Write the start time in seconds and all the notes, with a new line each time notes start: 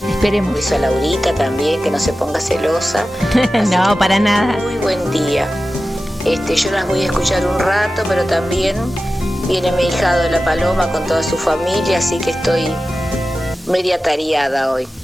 Already playing: G2 G3 B3 D4 G4 C5
0.00 D3
0.19 C2 D3 G3 G4, high bongo, low bongo, claves, maracas
0.43 C4, high bongo, maracas
0.66 C3 G3 A#3 E4 G4 A#4, high bongo, maracas
0.90 high bongo, maracas
1.13 C4 E4 A4, high bongo, claves, maracas
1.35 G2 G3 A#3 E4 G4, maracas
1.59 G4, muted nylon-string guitar stroke, high bongo, claves, maracas
1.81 G3 A#3 C4 E4 G4, high bongo, maracas
2.04 F2 G3 A#3 E4 G4, high bongo, low bongo, maracas
2.28 G4, high bongo, maracas
2.50 F3 G3 C4 E4, high bongo, claves, maracas
2.74 F4, high bongo, maracas
2.96 C4 F4, high bongo, maracas
3.19 A#1 G3 C4 F4 A#4 D5, claves, maracas
3.43 muted nylon-string guitar stroke, high bongo, maracas
3.65 A#3 C4 D4 F4 C5, high bongo, maracas
3.89 G1 D3 A#3 C4 F4, high bongo, low bongo, claves, maracas
4.13 F4, high bongo, maracas
4.33 D3 F3 A#3 D4 G4 A#4, high bongo, maracas
4.38 G4
4.58 high bongo, maracas
4.79 D4 F4 G4, high bongo, claves, maracas
5.03 C2 A#3 C4 D4 E4 G4, maracas
5.07 F3
5.28 C5, muted nylon-string guitar stroke, high bongo, claves, maracas
5.50 E3 G3 C4 E4 G4, high bongo, maracas
5.73 D2 E3 G3 C4 E4, high bongo, low bongo, maracas
5.97 D5, high bongo, maracas
6.20 D3 F3 A3 D4 F4, high bongo, claves, maracas
6.43 A4, high bongo, maracas
6.66 A3 E4 F4, high bongo, maracas
6.89 C2 F3 A3 D4 E4 F4 C5, claves, maracas
7.12 E4 G4, muted nylon-string guitar stroke, high bongo, maracas
7.34 E3 G3 D4 E4 G4, high bongo, maracas
7.59 F2 G3 D4 E4 A4, high bongo, low bongo, claves, maracas
7.81 F4 A4, high bongo, maracas
8.04 F3 G3 C4 F4 G4, high bongo, maracas
8.28 C4 F4, high bongo, maracas
8.51 F4, high bongo, claves, maracas
8.73 C2 G3 C4 F4, maracas
8.96 G4, high bongo, claves, maracas
9.20 G3 C4 F4, high bongo, maracas
9.43 C2 F3 G3 C4 F4, high bongo, low bongo, maracas
9.66 D4 C5 F5, high bongo, maracas
9.82 low bongo
9.89 C3 E3 G3 C4 E4 E5, high bongo, claves, maracas
10.12 C5, high bongo, maracas
10.35 high bongo, maracas
10.58 G2 E3 G3 C4 E4 G4, claves, maracas
10.81 E4 C5 G5, muted nylon-string guitar stroke, high bongo, maracas
11.04 E3 G3 C4 E4 G4 A#5, high bongo, maracas
11.27 F2 E3 G3 C4 E4, high bongo, low bongo, claves, maracas
11.50 F4 A5, high bongo, maracas
11.73 C3 F3 A3 C4 F4, high bongo, maracas
11.97 F4, high bongo, maracas
12.20 C4 G5, high bongo, claves, maracas
12.42 C2 F3 A3 C4 F4, maracas
12.65 C4 F5, muted nylon-string guitar stroke, high bongo, claves, maracas
12.88 F3 A3 C4 F4 E5, high bongo, maracas
13.12 A#1 F3 A3 C4 F4, high bongo, low bongo, maracas
13.35 C4 A#4 E5, high bongo, maracas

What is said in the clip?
Esperemos. Un beso a Laurita también, que no se ponga celosa. no, para nada. Muy buen día. Este, yo las voy a escuchar un rato, pero también viene mi hijado de la Paloma con toda su familia, así que estoy media tareada hoy.